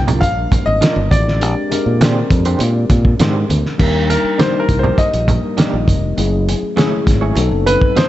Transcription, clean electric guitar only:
0, 0, Header, 1, 2, 480
1, 0, Start_track
1, 0, Key_signature, -3, "major"
1, 0, Tempo, 595770
1, 1138, Time_signature, 4, 2, 24, 8
1, 6517, End_track
2, 0, Start_track
2, 0, Title_t, "Clean electric guitar"
2, 0, Program_c, 0, 27
2, 61, Note_on_c, 0, 74, 55
2, 62, Note_on_c, 0, 70, 53
2, 65, Note_on_c, 0, 65, 48
2, 68, Note_on_c, 0, 62, 46
2, 189, Note_off_c, 0, 74, 0
2, 190, Note_off_c, 0, 70, 0
2, 191, Note_off_c, 0, 65, 0
2, 193, Note_off_c, 0, 62, 0
2, 654, Note_on_c, 0, 62, 74
2, 662, Note_on_c, 0, 65, 69
2, 666, Note_on_c, 0, 70, 76
2, 667, Note_on_c, 0, 74, 72
2, 822, Note_off_c, 0, 62, 0
2, 826, Note_off_c, 0, 65, 0
2, 828, Note_off_c, 0, 70, 0
2, 828, Note_off_c, 0, 74, 0
2, 1620, Note_on_c, 0, 56, 70
2, 1624, Note_on_c, 0, 62, 62
2, 1626, Note_on_c, 0, 67, 71
2, 1630, Note_on_c, 0, 72, 75
2, 1785, Note_off_c, 0, 56, 0
2, 1787, Note_off_c, 0, 62, 0
2, 1788, Note_off_c, 0, 67, 0
2, 1790, Note_off_c, 0, 72, 0
2, 1979, Note_on_c, 0, 72, 57
2, 1983, Note_on_c, 0, 62, 48
2, 1984, Note_on_c, 0, 67, 54
2, 1988, Note_on_c, 0, 56, 48
2, 2108, Note_off_c, 0, 72, 0
2, 2110, Note_off_c, 0, 62, 0
2, 2111, Note_off_c, 0, 67, 0
2, 2113, Note_off_c, 0, 56, 0
2, 2578, Note_on_c, 0, 56, 78
2, 2583, Note_on_c, 0, 62, 74
2, 2587, Note_on_c, 0, 67, 79
2, 2589, Note_on_c, 0, 72, 82
2, 2744, Note_off_c, 0, 56, 0
2, 2747, Note_off_c, 0, 62, 0
2, 2748, Note_off_c, 0, 67, 0
2, 2749, Note_off_c, 0, 72, 0
2, 3532, Note_on_c, 0, 62, 60
2, 3541, Note_on_c, 0, 67, 66
2, 3542, Note_on_c, 0, 70, 64
2, 3547, Note_on_c, 0, 74, 69
2, 3701, Note_off_c, 0, 62, 0
2, 3706, Note_off_c, 0, 67, 0
2, 3706, Note_off_c, 0, 70, 0
2, 3709, Note_off_c, 0, 74, 0
2, 3893, Note_on_c, 0, 70, 49
2, 3893, Note_on_c, 0, 74, 55
2, 3897, Note_on_c, 0, 67, 44
2, 3904, Note_on_c, 0, 62, 46
2, 4026, Note_off_c, 0, 70, 0
2, 4026, Note_off_c, 0, 74, 0
2, 4027, Note_off_c, 0, 67, 0
2, 4031, Note_off_c, 0, 62, 0
2, 4490, Note_on_c, 0, 62, 83
2, 4495, Note_on_c, 0, 67, 72
2, 4498, Note_on_c, 0, 70, 79
2, 4503, Note_on_c, 0, 74, 79
2, 4660, Note_off_c, 0, 62, 0
2, 4663, Note_off_c, 0, 67, 0
2, 4665, Note_off_c, 0, 70, 0
2, 4667, Note_off_c, 0, 74, 0
2, 5450, Note_on_c, 0, 57, 72
2, 5457, Note_on_c, 0, 64, 63
2, 5459, Note_on_c, 0, 68, 74
2, 5464, Note_on_c, 0, 73, 73
2, 5621, Note_off_c, 0, 57, 0
2, 5624, Note_off_c, 0, 64, 0
2, 5625, Note_off_c, 0, 68, 0
2, 5627, Note_off_c, 0, 73, 0
2, 5810, Note_on_c, 0, 73, 56
2, 5816, Note_on_c, 0, 64, 48
2, 5816, Note_on_c, 0, 68, 52
2, 5824, Note_on_c, 0, 57, 42
2, 5945, Note_off_c, 0, 73, 0
2, 5948, Note_off_c, 0, 64, 0
2, 5948, Note_off_c, 0, 68, 0
2, 5951, Note_off_c, 0, 57, 0
2, 6411, Note_on_c, 0, 60, 64
2, 6416, Note_on_c, 0, 66, 65
2, 6420, Note_on_c, 0, 69, 68
2, 6422, Note_on_c, 0, 75, 79
2, 6517, Note_off_c, 0, 60, 0
2, 6517, Note_off_c, 0, 66, 0
2, 6517, Note_off_c, 0, 69, 0
2, 6517, Note_off_c, 0, 75, 0
2, 6517, End_track
0, 0, End_of_file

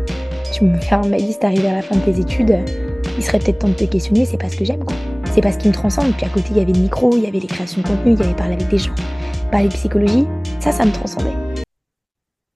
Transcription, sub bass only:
0, 0, Header, 1, 2, 480
1, 0, Start_track
1, 0, Tempo, 740741
1, 1492, Time_signature, 4, 2, 24, 8
1, 7541, End_track
2, 0, Start_track
2, 0, Title_t, "Sub bass"
2, 0, Program_c, 0, 38
2, 0, Note_on_c, 0, 36, 94
2, 513, Note_off_c, 0, 36, 0
2, 1260, Note_on_c, 0, 34, 92
2, 1378, Note_off_c, 0, 34, 0
2, 1491, Note_on_c, 0, 36, 93
2, 2432, Note_off_c, 0, 36, 0
2, 2457, Note_on_c, 0, 36, 97
2, 2670, Note_off_c, 0, 36, 0
2, 2698, Note_on_c, 0, 41, 97
2, 3156, Note_off_c, 0, 41, 0
2, 3177, Note_on_c, 0, 34, 96
2, 3390, Note_off_c, 0, 34, 0
2, 3411, Note_on_c, 0, 36, 87
2, 4352, Note_off_c, 0, 36, 0
2, 5098, Note_on_c, 0, 34, 96
2, 5217, Note_off_c, 0, 34, 0
2, 5334, Note_on_c, 0, 36, 95
2, 6273, Note_off_c, 0, 36, 0
2, 6303, Note_on_c, 0, 36, 97
2, 6513, Note_off_c, 0, 36, 0
2, 6539, Note_on_c, 0, 41, 103
2, 6779, Note_on_c, 0, 34, 103
2, 6789, Note_off_c, 0, 41, 0
2, 6991, Note_off_c, 0, 34, 0
2, 7021, Note_on_c, 0, 31, 102
2, 7139, Note_off_c, 0, 31, 0
2, 7255, Note_on_c, 0, 36, 98
2, 7541, Note_off_c, 0, 36, 0
2, 7541, End_track
0, 0, End_of_file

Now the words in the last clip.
Je me fais ma liste arrivé à la fin de tes études. euh, Il serait peut-être temps de te questionner, c'est pas ce que j'aime, quoi. C'est pas ce qui me transcende. Puis à côté, il y avait le micro, il y avait les créations de contenu, il y avait parler avec des gens, parler de psychologie. Ça, ça me transcendait.